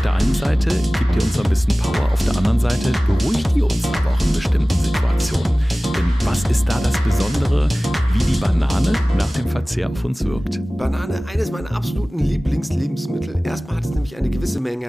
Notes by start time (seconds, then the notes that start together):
0.09 tambourine, high conga
0.20 F1 D#3 F3 G#3 C4 F4, open hi-hat
0.34 closed hi-hat, tambourine
0.45 C2 D#3 F3 G#3 C4 F4, kick, closed hi-hat
0.59 F2, tambourine, high conga
0.70 F2 D#3 F3 G#3 C4 F4, kick, open hi-hat, high conga
0.84 closed hi-hat, tambourine
0.95 kick, clap, closed hi-hat
1.09 F2 D#3 F3 G#3 C4 F4, tambourine
1.20 open hi-hat
1.34 C3, closed hi-hat, tambourine, low conga
1.45 D#2 D#3 F#3 A#3 C#4 F4, kick, closed hi-hat
1.59 tambourine
1.70 A#1, open hi-hat, high conga
1.84 C#2 D#3 F#3 A#3 C#4 F4, closed hi-hat, tambourine
1.95 A#1, kick, clap, closed hi-hat
2.09 tambourine
2.20 F#1 F#3 G#3 A#3 C#4 F4, open hi-hat
2.34 closed hi-hat, tambourine
2.45 F#2 F#3 G#3 A#3 C#4 F4, kick, closed hi-hat, tambourine
2.59 tambourine
2.70 F#3 G#3 A#3 C#4 F4, open hi-hat
2.84 C#2, closed hi-hat, tambourine
2.95 kick, clap, closed hi-hat
3.09 F#2 F#3 G#3 A#3 C#4 F4, tambourine
3.20 D#2, open hi-hat, high conga
3.34 D#2, closed hi-hat, tambourine, low conga
3.45 D#3 F#3 A#3 C#4 F4, kick, closed hi-hat
3.59 A#1, tambourine
3.70 A#1, open hi-hat
3.84 C#2 D#3 F#3 A#3 C#4 F4, closed hi-hat, tambourine
3.95 A#1, kick, clap, closed hi-hat
4.09 tambourine, high conga
4.20 F1 D#3 F3 G#3 C4 F4, open hi-hat
4.34 closed hi-hat, tambourine
4.45 C2 D#3 F3 G#3 C4 F4, kick, closed hi-hat
4.59 F2, tambourine, high conga
4.70 F2 D#3 F3 G#3 C4 F4, kick, open hi-hat, high conga
4.84 closed hi-hat, tambourine
4.95 kick, clap, closed hi-hat
5.09 D#3 F3 G#3 C4 F4, tambourine
5.20 F2, open hi-hat
5.34 F2, closed hi-hat, tambourine, low conga
5.45 D#2 D#3 F#3 A#3 C#4 F4, kick, closed hi-hat, tambourine
5.59 tambourine
5.70 A#1, open hi-hat, high conga
5.84 C#2 D#3 F#3 A#3 C#4 F4, closed hi-hat, tambourine
5.95 A#1, kick, clap, closed hi-hat, tambourine
6.09 tambourine
6.20 F#1 F#3 G#3 A#3 C#4 F4, open hi-hat
6.34 closed hi-hat, tambourine
6.45 F#2 F#3 G#3 A#3 C#4 F4, kick, closed hi-hat, tambourine
6.58 tambourine
6.70 F#3 G#3 A#3 C#4 F4, open hi-hat
6.84 C#2, closed hi-hat, tambourine
6.95 kick, clap, closed hi-hat
7.09 F#2 F#3 G#3 A#3 C#4 F4, tambourine
7.20 open hi-hat, high conga
7.34 D#2, closed hi-hat, tambourine, low conga
7.45 D#3 F#3 A#3 C#4 F4, kick, closed hi-hat, tambourine
7.59 A#1, tambourine
7.70 A#1, open hi-hat, high conga
7.84 C#2 D#3 F#3 A#3 C#4 F4, closed hi-hat, tambourine
7.95 A#1, kick, clap, closed hi-hat, tambourine
8.08 tambourine, high conga
8.20 F1 D#3 F3 G#3 C4 F4, open hi-hat
8.33 closed hi-hat, tambourine
8.44 F1 D#3 F3 G#3 C4 F4, kick, closed hi-hat, tambourine
8.59 tambourine, high conga
8.69 D#3 F3 G#3 C4 F4, kick, open hi-hat, high conga
8.84 closed hi-hat, tambourine
8.95 kick, clap, closed hi-hat
9.09 D#3 F3 G#3 C4 F4, tambourine
9.20 D#2, open hi-hat
9.34 closed hi-hat, tambourine, low conga
9.45 D#2 D#3 F#3 A#3 C#4 F4
9.70 A#1
9.84 C#2 D#3 F#3 A#3 C#4 F4
9.95 A#1
10.20 F#1 F#3 G#3 A#3 C#4 F4
10.45 F#2 F#3 G#3 A#3 C#4 F4
10.70 F#3 G#3 A#3 C#4 F4
10.84 C#2
11.09 F#2 F#3 G#3 A#3 C#4 F4
11.20 D#2
11.34 D#2
11.45 D#3 F#3 A#3 C#4 F4
11.59 A#1
11.70 A#1
11.84 C#2 D#3 F#3 A#3 C#4 F4
11.95 A#1
12.20 F1 D#3 F3 G#3 C4 F4
12.45 C2 D#3 F3 G#3 C4 F4
12.59 F2
12.70 F2 D#3 F3 G#3 C4 F4
13.09 D#3 F3 G#3 C4 F4
13.20 F2
13.34 F2
13.45 D#2 D#3 F#3 A#3 C#4 F4
13.70 A#1
13.84 C#2 D#3 F#3 A#3 C#4 F4
13.95 A#1
14.20 F#1 F#3 G#3 A#3 C#4 F4
14.45 F#2 F#3 G#3 A#3 C#4 F4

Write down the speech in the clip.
der einen Seite gibt ihr uns ein bisschen Power, auf der anderen Seite beruhigt ihr uns aber auch in bestimmten Situationen. Ähm, was ist da das Besondere, wie die Banane nach dem Verzehr auf uns wirkt? Banane, eines meiner absoluten Lieblingslebensmittel. Erstmal hat es nämlich eine gewisse Menge